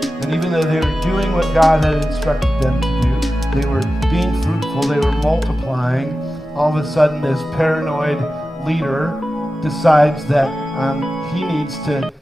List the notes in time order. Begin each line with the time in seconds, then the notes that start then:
Already playing: E3 B3 D#4 E4 G#4 C#5 D#5 G#5
0.02 E3, snare, closed hi-hat
0.22 E3, closed hi-hat
0.32 cross-stick
0.42 E3, closed hi-hat
0.62 E4, closed hi-hat
0.82 E1 E3 B4, kick, closed hi-hat
1.02 E3, closed hi-hat
1.22 D#4, closed hi-hat
1.42 E3 C#5, open hi-hat
1.62 E3, snare, closed hi-hat
1.82 E1 E3 D#5, kick, closed hi-hat
1.92 cross-stick
2.02 E3, closed hi-hat
2.22 E5, cross-stick, closed hi-hat
2.42 A1 A3 C#4 A4 C#5 G#5, kick, closed hi-hat
2.62 A3, closed hi-hat
2.82 C#4 B4, closed hi-hat
3.02 A1 A3, kick, closed hi-hat
3.22 A3, snare, closed hi-hat
3.42 A3, closed hi-hat
3.52 cross-stick
3.62 A3, closed hi-hat
3.72 A2
3.82 C#5, closed hi-hat
3.87 A1
4.02 A1 A3 A4, kick, closed hi-hat
4.22 A3, closed hi-hat
4.42 A2 C#4, closed hi-hat
4.62 A3 B4, closed hi-hat
4.82 A3, snare, closed hi-hat
5.02 A1 A3 A4, kick, closed hi-hat
5.13 cross-stick
5.22 A3, closed hi-hat
5.42 C#5, cross-stick, closed hi-hat
5.62 E3 G#3 B3 E4 D#5 G#5
5.83 E3
6.03 D#4 C#5
6.23 E3
6.42 E3
6.62 E3
6.82 E3
7.02 E4
7.22 E3 B4
7.43 E3
7.62 D#4
7.82 E3 C#5
8.02 E3
8.22 E3 D#5
8.43 E3
8.62 E5
8.82 A3 C#4 C#5 G#5
9.03 A3
9.22 C#4 B4
9.43 A3
9.63 A3
9.82 A3
10.03 A3
10.22 C#5
10.43 A3 A4
10.62 A3
10.82 C#4
11.02 A3 B4
11.22 A3
11.42 A3 A4
11.62 A3
11.83 C#5
12.02 E3 B3 D#5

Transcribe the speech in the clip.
And even though they were doing what God had instructed them to do, they were being fruitful, they were multiplying. All of a sudden, this paranoid leader decides that um, he needs to